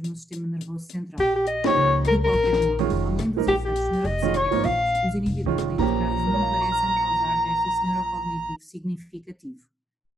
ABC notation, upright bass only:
X:1
M:4/4
L:1/8
Q:"Swing" 1/4=206
K:Bbdor
V:1 name="Upright bass" clef=bass
z8 | B,,,4 D,,4 | B,,,4 F,,,2 _C,,2 | B,,,3 z F,,,3 A,,, |
B,,,4 F,,,3 B,,,- | B,,,8- | B,,,8 |]